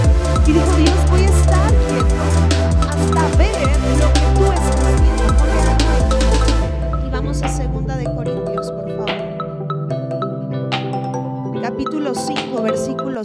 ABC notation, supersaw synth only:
X:1
M:4/4
L:1/16
Q:"Swing 16ths" 1/4=146
K:Am
V:1 name="Supersaw synth"
[D,DFce]3 [D,D]3 [D,DFce]8- [D,DFce]2 | [E,DGBe]3 [E,DGe]3 [E,DGBe]8- [E,DGBe]2 | [Cde]3 [CGBde]3 [CGBde]8- [CGBde]2 | [A,EBcg]3 [A,Ecg]3 [A,EBcg]4 [A,EBca]3 [A,EBca]3 |
z16 | z16 | z16 | z16 |]